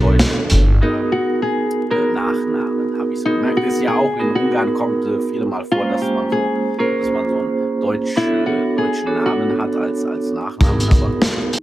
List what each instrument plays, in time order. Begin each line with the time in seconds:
Already playing: upright bass B1, string section A3 B3 D4, vibraphone B3 D4 F#4 A4 C#5
0.19 snare, closed hi-hat
0.50 upright bass G1, closed hi-hat
0.81 vibraphone B3 D#4 F#4 G#4 A#4, nylon-string guitar D#4
1.12 nylon-string guitar F#4
1.42 nylon-string guitar G#4
1.90 vibraphone B3 D#4 F#4 G#4 A#4, nylon-string guitar A#4
3.25 vibraphone B3 D#4 F#4 G#4 A#4, nylon-string guitar D#4
3.57 nylon-string guitar F#4
3.88 nylon-string guitar G#4
4.19 vibraphone B3 D#4 F#4 G#4 A#4
4.35 nylon-string guitar F#4
5.72 vibraphone G#3 A#3 C#4 F4 C5, nylon-string guitar F4
6.01 nylon-string guitar G4
6.32 nylon-string guitar G#4
6.79 vibraphone A#3 C#4 F4 G#4 C5, nylon-string guitar A#4
8.16 vibraphone B3 D4 F#4 A4 C#5, nylon-string guitar E4
8.46 nylon-string guitar F#4
8.78 nylon-string guitar G#4
9.06 vibraphone B3 D4 F#4 A4 C#5
9.26 nylon-string guitar F#4
10.61 upright bass G#1, vibraphone B3 D#4 F#4 G#4 A#4, kick, closed hi-hat
10.80 closed hi-hat
10.91 kick, closed hi-hat
11.22 snare, closed hi-hat
11.53 closed hi-hat